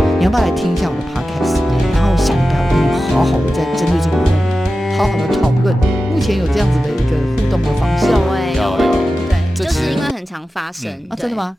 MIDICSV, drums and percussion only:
0, 0, Header, 1, 2, 480
1, 0, Start_track
1, 0, Tempo, 389105
1, 1426, Time_signature, 3, 2, 24, 8
1, 12469, End_track
2, 0, Start_track
2, 0, Title_t, "Drums"
2, 297, Note_on_c, 9, 36, 50
2, 421, Note_off_c, 9, 36, 0
2, 458, Note_on_c, 9, 44, 52
2, 458, Note_on_c, 9, 51, 60
2, 466, Note_on_c, 9, 36, 20
2, 581, Note_off_c, 9, 44, 0
2, 581, Note_off_c, 9, 51, 0
2, 589, Note_off_c, 9, 36, 0
2, 765, Note_on_c, 9, 51, 47
2, 768, Note_on_c, 9, 38, 34
2, 888, Note_off_c, 9, 51, 0
2, 892, Note_off_c, 9, 38, 0
2, 941, Note_on_c, 9, 44, 60
2, 941, Note_on_c, 9, 51, 62
2, 947, Note_on_c, 9, 36, 20
2, 1064, Note_off_c, 9, 44, 0
2, 1064, Note_off_c, 9, 51, 0
2, 1070, Note_off_c, 9, 36, 0
2, 1244, Note_on_c, 9, 51, 38
2, 1367, Note_off_c, 9, 51, 0
2, 1424, Note_on_c, 9, 51, 60
2, 1427, Note_on_c, 9, 36, 22
2, 1548, Note_off_c, 9, 51, 0
2, 1550, Note_off_c, 9, 36, 0
2, 1590, Note_on_c, 9, 38, 28
2, 1714, Note_off_c, 9, 38, 0
2, 1748, Note_on_c, 9, 38, 41
2, 1871, Note_off_c, 9, 38, 0
2, 1910, Note_on_c, 9, 36, 17
2, 1915, Note_on_c, 9, 44, 54
2, 1915, Note_on_c, 9, 51, 62
2, 2033, Note_off_c, 9, 36, 0
2, 2039, Note_off_c, 9, 44, 0
2, 2039, Note_off_c, 9, 51, 0
2, 2214, Note_on_c, 9, 51, 66
2, 2218, Note_on_c, 9, 38, 45
2, 2337, Note_off_c, 9, 51, 0
2, 2341, Note_off_c, 9, 38, 0
2, 2375, Note_on_c, 9, 44, 62
2, 2385, Note_on_c, 9, 36, 18
2, 2499, Note_off_c, 9, 44, 0
2, 2509, Note_off_c, 9, 36, 0
2, 2686, Note_on_c, 9, 51, 44
2, 2690, Note_on_c, 9, 38, 39
2, 2810, Note_off_c, 9, 51, 0
2, 2813, Note_off_c, 9, 38, 0
2, 2852, Note_on_c, 9, 51, 57
2, 2861, Note_on_c, 9, 36, 25
2, 2976, Note_off_c, 9, 51, 0
2, 2984, Note_off_c, 9, 36, 0
2, 3329, Note_on_c, 9, 51, 55
2, 3338, Note_on_c, 9, 36, 21
2, 3452, Note_off_c, 9, 51, 0
2, 3462, Note_off_c, 9, 36, 0
2, 3809, Note_on_c, 9, 44, 58
2, 3809, Note_on_c, 9, 51, 68
2, 3813, Note_on_c, 9, 38, 39
2, 3817, Note_on_c, 9, 36, 18
2, 3933, Note_off_c, 9, 44, 0
2, 3933, Note_off_c, 9, 51, 0
2, 3937, Note_off_c, 9, 38, 0
2, 3940, Note_off_c, 9, 36, 0
2, 4116, Note_on_c, 9, 51, 44
2, 4125, Note_on_c, 9, 36, 52
2, 4240, Note_off_c, 9, 51, 0
2, 4248, Note_off_c, 9, 36, 0
2, 4292, Note_on_c, 9, 51, 57
2, 4298, Note_on_c, 9, 36, 20
2, 4415, Note_off_c, 9, 51, 0
2, 4421, Note_off_c, 9, 36, 0
2, 4601, Note_on_c, 9, 38, 56
2, 4725, Note_off_c, 9, 38, 0
2, 4770, Note_on_c, 9, 44, 60
2, 4770, Note_on_c, 9, 51, 67
2, 4778, Note_on_c, 9, 36, 21
2, 4894, Note_off_c, 9, 44, 0
2, 4894, Note_off_c, 9, 51, 0
2, 4901, Note_off_c, 9, 36, 0
2, 5085, Note_on_c, 9, 51, 41
2, 5208, Note_off_c, 9, 51, 0
2, 5253, Note_on_c, 9, 44, 59
2, 5253, Note_on_c, 9, 51, 70
2, 5259, Note_on_c, 9, 36, 24
2, 5376, Note_off_c, 9, 44, 0
2, 5376, Note_off_c, 9, 51, 0
2, 5382, Note_off_c, 9, 36, 0
2, 5562, Note_on_c, 9, 51, 43
2, 5685, Note_off_c, 9, 51, 0
2, 5740, Note_on_c, 9, 51, 66
2, 5741, Note_on_c, 9, 36, 19
2, 5864, Note_off_c, 9, 36, 0
2, 5864, Note_off_c, 9, 51, 0
2, 6048, Note_on_c, 9, 51, 44
2, 6171, Note_off_c, 9, 51, 0
2, 6225, Note_on_c, 9, 44, 51
2, 6348, Note_off_c, 9, 44, 0
2, 6384, Note_on_c, 9, 38, 50
2, 6507, Note_off_c, 9, 38, 0
2, 6542, Note_on_c, 9, 38, 66
2, 6665, Note_off_c, 9, 38, 0
2, 6701, Note_on_c, 9, 44, 58
2, 6705, Note_on_c, 9, 43, 64
2, 6825, Note_off_c, 9, 44, 0
2, 6828, Note_off_c, 9, 43, 0
2, 6866, Note_on_c, 9, 43, 73
2, 6989, Note_off_c, 9, 43, 0
2, 7024, Note_on_c, 9, 43, 81
2, 7147, Note_off_c, 9, 43, 0
2, 7183, Note_on_c, 9, 36, 74
2, 7184, Note_on_c, 9, 49, 74
2, 7307, Note_off_c, 9, 36, 0
2, 7308, Note_off_c, 9, 49, 0
2, 7656, Note_on_c, 9, 44, 54
2, 7656, Note_on_c, 9, 51, 67
2, 7662, Note_on_c, 9, 36, 20
2, 7780, Note_off_c, 9, 44, 0
2, 7780, Note_off_c, 9, 51, 0
2, 7785, Note_off_c, 9, 36, 0
2, 7966, Note_on_c, 9, 51, 45
2, 7970, Note_on_c, 9, 36, 47
2, 8090, Note_off_c, 9, 51, 0
2, 8093, Note_off_c, 9, 36, 0
2, 8132, Note_on_c, 9, 44, 63
2, 8132, Note_on_c, 9, 51, 62
2, 8139, Note_on_c, 9, 36, 23
2, 8255, Note_off_c, 9, 44, 0
2, 8255, Note_off_c, 9, 51, 0
2, 8262, Note_off_c, 9, 36, 0
2, 8436, Note_on_c, 9, 51, 43
2, 8559, Note_off_c, 9, 51, 0
2, 8610, Note_on_c, 9, 51, 61
2, 8619, Note_on_c, 9, 36, 22
2, 8734, Note_off_c, 9, 51, 0
2, 8742, Note_off_c, 9, 36, 0
2, 9099, Note_on_c, 9, 44, 49
2, 9099, Note_on_c, 9, 51, 71
2, 9103, Note_on_c, 9, 36, 22
2, 9223, Note_off_c, 9, 44, 0
2, 9223, Note_off_c, 9, 51, 0
2, 9226, Note_off_c, 9, 36, 0
2, 9417, Note_on_c, 9, 51, 45
2, 9421, Note_on_c, 9, 38, 49
2, 9540, Note_off_c, 9, 51, 0
2, 9544, Note_off_c, 9, 38, 0
2, 9583, Note_on_c, 9, 51, 55
2, 9585, Note_on_c, 9, 36, 19
2, 9706, Note_off_c, 9, 51, 0
2, 9708, Note_off_c, 9, 36, 0
2, 9895, Note_on_c, 9, 38, 53
2, 10019, Note_off_c, 9, 38, 0
2, 10058, Note_on_c, 9, 51, 65
2, 10064, Note_on_c, 9, 36, 26
2, 10182, Note_off_c, 9, 51, 0
2, 10188, Note_off_c, 9, 36, 0
2, 10536, Note_on_c, 9, 44, 60
2, 10536, Note_on_c, 9, 51, 64
2, 10544, Note_on_c, 9, 36, 26
2, 10659, Note_off_c, 9, 44, 0
2, 10659, Note_off_c, 9, 51, 0
2, 10668, Note_off_c, 9, 36, 0
2, 10848, Note_on_c, 9, 51, 49
2, 10971, Note_off_c, 9, 51, 0
2, 11011, Note_on_c, 9, 44, 55
2, 11011, Note_on_c, 9, 51, 68
2, 11022, Note_on_c, 9, 36, 18
2, 11135, Note_off_c, 9, 44, 0
2, 11135, Note_off_c, 9, 51, 0
2, 11145, Note_off_c, 9, 36, 0
2, 11170, Note_on_c, 9, 38, 31
2, 11293, Note_off_c, 9, 38, 0
2, 11311, Note_on_c, 9, 51, 49
2, 11326, Note_on_c, 9, 38, 44
2, 11434, Note_off_c, 9, 51, 0
2, 11450, Note_off_c, 9, 38, 0
2, 11474, Note_on_c, 9, 51, 69
2, 11493, Note_on_c, 9, 36, 20
2, 11597, Note_off_c, 9, 51, 0
2, 11617, Note_off_c, 9, 36, 0
2, 11966, Note_on_c, 9, 51, 62
2, 11975, Note_on_c, 9, 36, 21
2, 12089, Note_off_c, 9, 51, 0
2, 12099, Note_off_c, 9, 36, 0
2, 12284, Note_on_c, 9, 38, 66
2, 12408, Note_off_c, 9, 38, 0
2, 12469, End_track
0, 0, End_of_file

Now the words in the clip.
你要不要来听一下我的 podcast？对，然后下礼拜我跟你好好的再针对这个部分。好好的讨论，目前有这样子的一个互动的方式吗？有哎、欸，有哎、欸，对，就是因为很常发生、嗯、啊，真的吗？